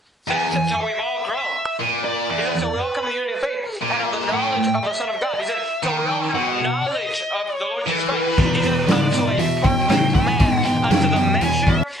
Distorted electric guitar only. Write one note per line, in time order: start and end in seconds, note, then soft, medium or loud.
0.28 0.52 E2 medium
0.53 0.73 E2 medium
1.79 2.29 A#2 medium
2.29 2.54 E2 medium
2.55 2.75 E2 medium
3.81 4.31 A#2 medium
4.31 4.56 A2 medium
4.57 4.77 A2 medium
5.83 6.33 D#3 medium
6.34 6.59 B2 medium
6.60 6.80 B2 medium
7.87 8.37 E3 medium
8.38 8.60 E2 medium
8.38 8.60 B2 medium
8.62 8.85 E2 medium
8.62 8.85 B2 medium
8.87 9.10 E2 medium
8.87 9.11 C#3 medium
9.13 9.36 E2 medium
9.13 9.36 B2 medium
9.38 9.61 E2 medium
9.38 9.61 B2 medium
9.64 9.87 E2 medium
9.64 9.87 B2 medium
9.88 10.11 E2 medium
9.88 10.12 C#3 medium
10.14 10.37 E2 medium
10.14 10.37 B2 medium
10.39 10.62 E2 medium
10.39 10.63 B2 medium
10.65 10.88 E2 medium
10.65 10.88 B2 medium
10.91 11.13 E2 medium
10.91 11.14 C#3 medium
11.16 11.39 E2 medium
11.16 11.39 B2 medium
11.41 11.64 E2 medium
11.41 11.64 B2 medium
11.67 11.83 E2 medium
11.67 11.83 B2 medium